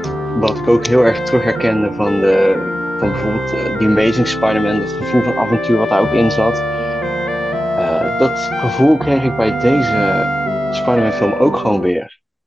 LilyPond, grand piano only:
\new Staff \with { instrumentName = "Grand piano" } { \time 3/4 \key bes \lydian \tempo 4 = 60 d,16 d'16 f'16 bes16 f16 bes16 f16 d'16 bes16 d'16 f16 d'16 | c,16 g'16 e'16 c'16 e16 c'16 e16 g'16 c'16 g'16 e16 g'16 | d,16 bes'16 f'16 bes16 f16 bes16 f16 bes'16 bes16 bes'16 f16 bes'16 | d,16 g'16 b16 g16 d16 b16 g16 g'16 b16 g'16 g16 g'16 | }